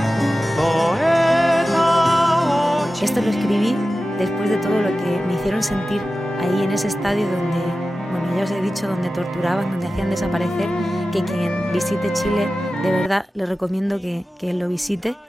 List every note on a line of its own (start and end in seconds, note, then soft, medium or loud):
0.00 3.96 C3 soft
0.00 1.02 D#3 soft
0.00 1.02 G3 soft
0.00 0.81 A#4 soft
0.79 1.03 A4 soft
1.03 2.99 F3 soft
1.03 2.02 G#3 soft
1.03 1.79 G#4 medium
1.78 2.05 G4 medium
2.03 2.55 G#3 soft
2.03 3.03 F4 medium
2.53 3.04 A#3 soft
3.02 3.51 G#3 soft
3.02 4.00 C4 soft
3.02 4.03 F4 medium
3.53 4.00 G#3 soft
4.00 6.96 B2 soft
4.00 4.53 G3 soft
4.00 5.03 D4 soft
4.00 5.52 G4 medium
4.51 5.04 F3 soft
5.01 5.52 D#3 soft
5.01 6.05 B3 soft
5.52 6.02 D3 soft
5.52 6.04 G#4 medium
6.03 6.99 D3 soft
6.03 7.01 D4 soft
6.03 7.01 G4 medium
6.99 9.82 C3 soft
6.99 7.51 D#3 soft
6.99 7.96 C4 soft
6.99 7.96 F4 medium
7.49 7.99 F3 soft
7.96 8.91 G3 soft
7.96 8.95 A#3 soft
7.96 8.91 D#4 medium
8.92 9.84 D#3 soft
8.92 9.85 C4 soft
9.85 12.70 G#2 soft
9.85 12.70 F3 soft
9.85 10.33 C4 soft
9.85 11.31 F4 medium
10.32 10.82 A#3 soft
10.80 11.30 G#3 medium
11.28 11.77 A#3 soft
11.28 11.79 D5 medium
11.76 12.74 C4 medium
11.76 12.76 C5 medium
12.74 13.06 A#2 medium
12.74 13.06 D3 soft
12.74 13.06 D4 soft
12.74 13.06 A#4 medium